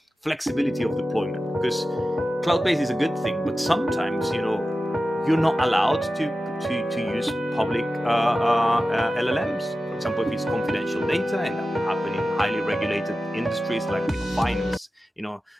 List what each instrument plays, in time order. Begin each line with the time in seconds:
0.46 felt piano D3 B3 F#4, harmonium D3 F#3 B3 F#4, grand piano B4
0.81 grand piano A#4
0.90 grand piano B4
1.54 grand piano A#4
1.97 grand piano A#4
2.18 grand piano B4
2.50 grand piano C#5
2.61 grand piano D5
3.24 grand piano C#5
3.44 felt piano D3 B3 F#4
3.66 grand piano B4
3.86 felt piano E3 B3 G4, harmonium E3 G3 G4, grand piano B4
4.21 grand piano A#4
4.31 grand piano B4
4.94 grand piano A#4
5.37 grand piano A#4
5.59 grand piano B4
5.91 grand piano C#5
6.01 grand piano D5
6.65 grand piano C#5
7.08 grand piano B4
7.27 felt piano D3 B3 F#4, harmonium D3 F#3 F#4, grand piano B4
7.61 grand piano A#4
7.71 grand piano B4
8.35 grand piano A#4
8.78 grand piano A#4
8.99 grand piano B4
9.31 grand piano C#5
9.42 grand piano D5
10.05 grand piano C#5
10.25 felt piano D3 B3 F#4
10.47 grand piano B4
10.67 felt piano E3 B3 G4, harmonium E3 G3 B3 G4, grand piano B4
11.02 grand piano A#4
11.12 grand piano B4
11.75 grand piano A#4
12.18 grand piano A#4
12.39 grand piano B4
12.72 grand piano C#5
12.82 grand piano D5
13.45 grand piano C#5
13.88 grand piano B4
14.07 808-style bass B1, felt piano D3 B3 F#4, harmonium D3 F#3 B3 F#4, grand piano B4, kick, closed hi-hat, crash
14.42 808-style bass B1, grand piano A#4, kick, closed hi-hat
14.52 grand piano B4, soft synth lead B4
14.73 soft synth lead D5, cross-stick, closed hi-hat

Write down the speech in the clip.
flexibility of deployment because cloud based is a good thing, but sometimes, you know, you're not allowed to to to use public uh, uh, uh, LLMs. For example, if it's confidential data, and that will happen in highly regulated industries like you know finance, you know